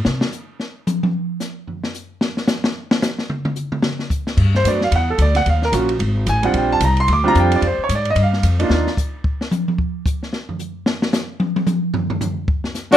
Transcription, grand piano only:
4.56 4.66 C5 medium
4.65 4.80 A3 soft
4.65 4.80 B3 soft
4.65 4.80 D4 soft
4.65 4.80 F#4 soft
4.65 4.82 D5 medium
4.84 4.93 F5 medium
4.96 5.10 F#5 medium
5.10 5.20 A4 medium
5.22 5.36 D5 medium
5.36 5.47 F#5 loud
5.49 5.64 F5 medium
5.65 5.71 A#4 loud
5.73 5.88 A#3 medium
5.73 5.88 C#4 medium
5.73 5.88 F4 soft
5.73 5.88 F#4 medium
6.29 6.44 G#5 medium
6.42 6.79 G3 medium
6.42 6.79 C4 medium
6.42 6.80 D4 medium
6.42 6.80 F4 medium
6.42 6.55 F#5 medium
6.58 6.72 G5 medium
6.72 6.82 A5 loud
6.85 6.99 A#5 medium
7.00 7.10 C6 loud
7.13 7.27 D6 medium
7.24 7.60 G3 medium
7.24 7.60 C4 medium
7.24 7.60 D4 medium
7.24 7.61 F4 medium
7.28 7.37 A#5 loud
7.40 7.54 G5 medium
7.56 7.64 D5 medium
7.67 7.81 C5 medium
7.84 7.92 C#5 medium
7.95 8.08 D5 medium
8.10 8.19 D#5 medium
8.23 8.45 F5 medium
8.59 8.87 A#3 medium
8.59 8.87 D4 medium
8.59 8.87 D#4 medium
8.59 8.87 F4 medium
12.92 12.97 G2 medium
12.92 12.97 F#3 medium
12.92 12.97 A3 medium
12.92 12.97 B3 medium

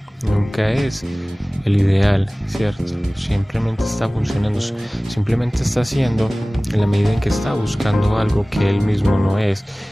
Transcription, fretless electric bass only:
0.27 0.47 F1 medium
0.65 0.95 G#1 medium
1.02 1.33 F2 medium
1.40 1.60 F1 medium
1.67 muted fretless electric bass stroke soft
1.79 1.89 D#2 medium
2.03 2.23 F1 medium
2.41 2.71 G#1 medium
2.79 3.09 F2 medium
3.17 3.37 F1 medium
3.42 muted fretless electric bass stroke soft
3.54 3.64 G#1 medium
3.79 3.99 A#1 medium
4.16 4.47 C#2 medium
4.55 4.85 A#2 medium
4.93 5.13 A#1 medium
5.18 muted fretless electric bass stroke soft
5.30 5.40 G#1 medium
5.53 5.74 A#1 medium
5.91 6.22 C#2 medium
6.29 6.60 A#2 medium
6.67 6.87 A#1 medium
6.91 muted fretless electric bass stroke soft
7.04 7.15 G#1 medium
7.30 7.40 A#1 medium
7.54 muted fretless electric bass stroke soft
7.67 7.87 G#1 medium
7.92 8.02 A#1 medium
8.17 8.37 A#1 medium
8.53 8.64 G#1 medium
8.78 9.04 A#1 medium
9.04 9.25 D#2 medium

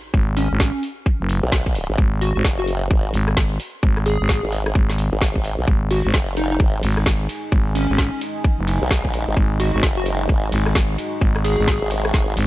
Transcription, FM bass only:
0.14 0.49 G#1 loud
0.51 0.72 G#1 loud
1.20 1.41 F#1 loud
1.98 2.33 G#1 loud
2.35 2.43 G#1 loud
3.14 3.58 G#1 loud
3.83 4.18 G#1 loud
4.20 4.41 G#1 medium
4.75 5.10 G#1 medium
5.68 6.03 G#1 medium
6.05 6.12 G#1 loud
6.83 7.28 G#1 loud
7.52 7.87 G#1 loud
7.89 8.10 G#1 loud
8.59 8.79 F#1 medium
9.37 9.72 G#1 loud
9.74 9.82 G#1 loud
10.52 10.97 G#1 loud
11.21 11.56 G#1 loud
11.59 11.79 G#1 loud
12.37 12.46 G#1 loud

